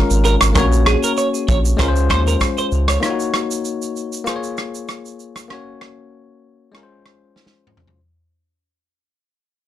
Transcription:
Already playing: tine electric piano G#3 C#4 F4 A#4
0.11 sub bass G#1, shaker
0.25 clean electric guitar A#4, shaker
0.41 sub bass G#1, cross-stick, shaker
0.53 sub bass A#1, tine electric piano A3 C#4 F#4, clean electric guitar A#4, kick, cross-stick, shaker
0.58 tine electric piano A#3 C#5
0.72 shaker
0.86 clean electric guitar G#4, cross-stick, shaker
1.03 clean electric guitar A#4, shaker
1.17 clean electric guitar C#5, shaker
1.34 shaker
1.49 sub bass A#1, clean electric guitar C#5, kick, shaker
1.65 shaker
1.77 sub bass C#2, tine electric piano G#3 C#4 F4, clean electric guitar C5, kick, cross-stick, shaker
1.82 tine electric piano A#4
1.88 tine electric piano C5
1.96 shaker
2.10 sub bass D#2, clean electric guitar C5, kick, cross-stick, shaker
2.27 clean electric guitar A#4, shaker
2.41 kick, cross-stick, shaker
2.58 clean electric guitar C5, shaker
2.72 sub bass C#2, shaker
2.88 clean electric guitar C#5, cross-stick, shaker
3.00 tine electric piano A#3 D#4 F4, cross-stick, shaker
3.05 tine electric piano C#5
3.10 tine electric piano F#4
3.20 shaker
3.34 cross-stick, shaker
3.51 shaker
3.65 shaker
3.82 shaker
3.96 shaker
4.13 shaker
4.24 tine electric piano A#3 F4 G#4, cross-stick, shaker
4.29 tine electric piano C5
4.36 tine electric piano C#5
4.43 shaker
4.58 cross-stick, shaker
4.75 shaker
4.88 cross-stick, shaker
5.06 shaker
5.20 shaker
5.36 cross-stick, shaker
5.48 tine electric piano A#3 C#4 F#4, cross-stick
5.53 tine electric piano C#5
5.81 cross-stick
6.72 tine electric piano G#3 C#4 F4, cross-stick
6.77 tine electric piano A#4
6.83 tine electric piano C5
7.06 cross-stick
7.36 snare
7.46 snare
7.67 mid tom
7.77 floor tom
7.88 floor tom

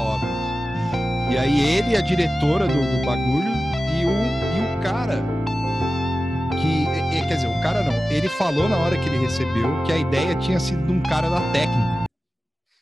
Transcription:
Already playing: picked electric bass C2, grand piano F4 G4 A4 C5, lead electric guitar A5
0.21 picked electric bass A#1, grand piano A#2 F3 C4 F4 A#4 C5
0.75 picked electric bass A1
0.91 picked electric bass A#1, grand piano C4 F4 A#4 C5, lead electric guitar G5
1.26 grand piano C4 F4 A#4 C5
1.64 lead electric guitar F5
1.97 picked electric bass D2
2.66 picked electric bass C2, grand piano C3 G3 C4 E4 G4 C5, lead electric guitar E5
3.03 lead electric guitar G5
3.54 picked electric bass D2
3.71 picked electric bass C2, lead electric guitar E5
4.06 grand piano C4 E4 G4 A4
4.41 picked electric bass F1, grand piano C3 C4 F4 G4 A4
4.59 grand piano C4 F4 G4 A4
4.76 picked electric bass A1
5.11 grand piano D4 G4
5.28 grand piano E4 A4
5.47 lead electric guitar A5
5.63 grand piano G4 C5
5.80 picked electric bass F1, grand piano C3 C4 F4 G4 A4
6.33 picked electric bass E1
6.50 picked electric bass F1, grand piano C4 F4 G4 A4, lead electric guitar G5
6.85 grand piano C4 F4 G4 C5
7.21 lead electric guitar F5
7.55 picked electric bass A1
7.90 lead electric guitar D5
8.26 lead electric guitar C5
8.59 picked electric bass F1, grand piano C3 C4 F4 G4 A4
9.12 picked electric bass G1
9.29 picked electric bass F1
9.63 grand piano C4 F4 G4 A4
10.16 grand piano C4 F4 G4 A4
10.34 picked electric bass C2
11.05 lead electric guitar A5
11.38 picked electric bass A#1, grand piano A#2 F3 C4 F4 A#4 C5
11.91 picked electric bass A1

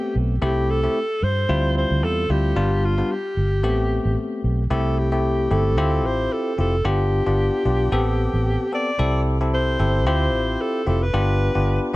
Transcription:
Already playing: tine electric piano A3 B3 C4 G4, alto saxophone G4
0.15 fingered electric bass B1
0.42 fingered electric bass C2, tine electric piano A3 C4 E4 G4, alto saxophone G4
0.70 alto saxophone A4
0.83 tine electric piano A3 C4 E4 G4
1.22 fingered electric bass G2, alto saxophone C5
1.49 fingered electric bass D2, tine electric piano G3 C4 E4 F4
1.77 alto saxophone C5
1.90 fingered electric bass D2
2.03 fingered electric bass E2, alto saxophone A4
2.29 fingered electric bass D2, tine electric piano G3 C4 E4 F4, alto saxophone G4
2.56 fingered electric bass G1, tine electric piano G3 B3 D4 F4
2.85 alto saxophone F4
2.98 tine electric piano G3 B3 D4 F4
3.12 alto saxophone G4
3.37 fingered electric bass G1
3.63 fingered electric bass A1, tine electric piano A3 B3 C4 G4
4.05 fingered electric bass A1
4.44 fingered electric bass B1
4.70 fingered electric bass C2, tine electric piano A3 C4 E4 G4, alto saxophone A4
4.99 alto saxophone G4
5.12 tine electric piano A3 C4 E4 G4
5.51 fingered electric bass G1, tine electric piano A3 C4 E4 G4, alto saxophone A4
5.77 fingered electric bass D2, tine electric piano C4 E4 F4 G4
6.04 fingered electric bass A1, alto saxophone C5
6.33 alto saxophone A4
6.58 fingered electric bass F1, tine electric piano C4 E4 F4 G4, alto saxophone A4
6.85 fingered electric bass G1, tine electric piano B3 D4 F4 G4, alto saxophone G4
7.26 fingered electric bass G1, tine electric piano B3 D4 F4 G4
7.65 fingered electric bass B1, tine electric piano B3 D4 F4 G4
7.92 fingered electric bass A1, tine electric piano B3 C4 G4 A4
8.33 fingered electric bass A1
8.72 tine electric piano B3 C4 G4 A4, alto saxophone D5
8.99 fingered electric bass C2, tine electric piano C4 E4 G4 A4
9.41 tine electric piano C4 E4 G4 A4
9.54 alto saxophone C5
9.79 fingered electric bass G1, tine electric piano C4 E4 G4 A4
10.06 fingered electric bass D2, tine electric piano C4 E4 F4 G4, alto saxophone C5
10.33 fingered electric bass A1
10.61 alto saxophone A4
10.86 fingered electric bass F1, tine electric piano C4 E4 F4 G4, alto saxophone A4
11.03 alto saxophone B4
11.13 fingered electric bass G1, tine electric piano B3 D4 F4 G4
11.55 fingered electric bass G1, tine electric piano B3 D4 F4 G4

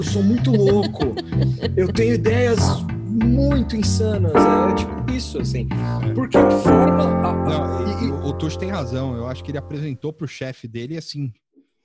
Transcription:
0.07 upright bass G2
0.37 upright bass C3
0.69 upright bass G#2
0.90 muted upright bass stroke
1.01 upright bass E2
1.32 upright bass C2
1.53 muted upright bass stroke
1.63 upright bass F1
1.95 upright bass A1
2.26 upright bass G1
2.57 upright bass F1
2.78 muted upright bass stroke
2.89 upright bass A1
3.21 upright bass C2
3.51 upright bass D2
3.82 upright bass F#2
4.14 upright bass G2
4.33 grand piano G3 A#3 D4 F4 A4, muted upright bass stroke
4.45 upright bass F2
4.77 upright bass E2
4.88 upright bass D2
4.98 upright bass A#1
5.08 upright bass D2
5.39 upright bass C2
5.71 upright bass A#1
6.03 upright bass A1
6.23 muted upright bass stroke
6.34 upright bass G1, grand piano G3 C4 D4 F4 A#4
6.65 upright bass F1, grand piano F2 F3 D4 G4 A4

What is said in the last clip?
Eu sou muito louco. eu tenho ideias muito insanas. É tipo isso, assim. É. Porque a forma. A, Não, e, e, o, o Tuxo tem razão. Eu acho que ele apresentou pro chefe dele assim: